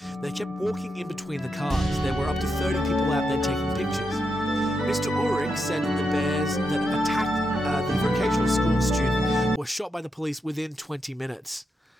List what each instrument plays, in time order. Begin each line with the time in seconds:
Already playing: felt piano B1 F#2, clarinet A4, oboe D5, flute F#5
0.27 felt piano D4
0.62 felt piano F#2
0.98 felt piano F#4
1.35 felt piano F#2, cello section E3, clarinet E4, oboe E4, violin section E5 E6, flute E5
1.69 felt piano D2, double bass section D2, cello section F#3, french horn section A3 C#4, viola section C#4 A4, clarinet F#4, oboe F#4, violin section F#5 F#6, flute F#5, concert bass drum, crash
2.04 felt piano C#4
2.39 cello section G3, oboe G4, clarinet G4, felt piano A4, violin section G5 G6, flute G5
2.74 cello section A3, clarinet A4, oboe A4, felt piano C#5, violin section A5 A6, flute A5
3.09 felt piano F#5
3.43 cello section F#3, oboe F#4, clarinet F#4, felt piano C#5, violin section F#5 F#6, flute F#5
3.77 double bass section G1, felt piano G2, french horn section D3 D4, cello section G3, viola section D4, oboe G4, clarinet G4, violin section G5 G6, flute G5
4.11 cello section A3, felt piano D4, oboe A4, clarinet A4, flute A5, violin section A5 A6
4.47 felt piano B4
4.79 cello section B3, oboe B4, clarinet B4, felt piano D5, violin section B5 B6, flute B5
5.16 felt piano F#5
5.49 cello section E3, oboe E4, clarinet E4, felt piano D5, violin section E5 E6, flute E5
5.83 double bass section F#1, felt piano F#2, cello section F#3, clarinet F#4, oboe F#4, viola section A4, violin section F#5 F#6, flute F#5
6.19 felt piano D4
6.52 cello section G3, oboe G4, clarinet G4, felt piano C5, flute G5, violin section G5 G6
6.86 cello section A3, clarinet A4, oboe A4, felt piano D5, violin section A5 A6, flute A5
7.21 felt piano F#5
7.54 cello section F#3, oboe F#4, clarinet F#4, felt piano D5, violin section F#5 F#6, flute F#5
7.88 double bass section B1, felt piano B1, french horn section D3 F#3, viola section D3, cello section G3, oboe G4, clarinet G4, violin section G5 G6, flute G5
8.04 cello section B3, clarinet B4, oboe B4, violin section B5 B6, flute B5
8.22 cello section A3, felt piano D4, oboe A4, clarinet A4, violin section A5 A6, flute A5
8.57 felt piano B4
8.89 cello section A3, clarinet A4, oboe A4, felt piano D5, violin section A5 A6, flute A5
9.23 felt piano F#5